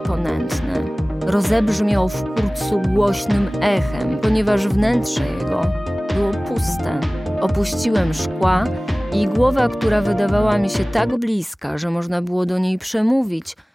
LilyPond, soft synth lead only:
\new Staff \with { instrumentName = "Soft synth lead" } { \time 4/4 \key c \minor \tempo 4 = 129 ees''4 r2 d''8 ees''8~ | ees''4. g''8 g''8 f''8 ees''8 ees''8~ | ees''4 r2 d''8 ees''8~ | ees''4. g''8 g''8 f''8 ees''8 ees''8~ |
ees''4 r2 c''8 d''8~ | d''4. f''4 d''4 r8 | }